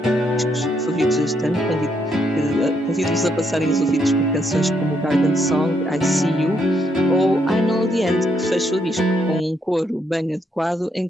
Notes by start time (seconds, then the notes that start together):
0.04 B2 A3 D4 F#4
0.62 A3 D4 F#4
1.00 B2 A3 D4 F#4
1.54 A2 G#3 C#4
1.58 E4
2.12 A2 G#3 C#4 E4
2.48 G#3 C#4 E4
3.03 A2 G#3 C#4 E4
3.61 G#3 C#4 E4
3.99 A2 G#3 C#4 E4
4.51 D3 F#3 C#4 E4
5.10 D3 F#3 C#4 E4
5.46 F#3 C#4 E4
6.00 D3 F#3 C#4 E4
6.58 F#3 C#4 E4
6.95 D3 F#3 C#4 E4
7.48 F#3 B3 E4 A4
8.06 F#3 B3 E4 A4
8.43 B3 E4 A4
8.96 F#3 B3 E4 A4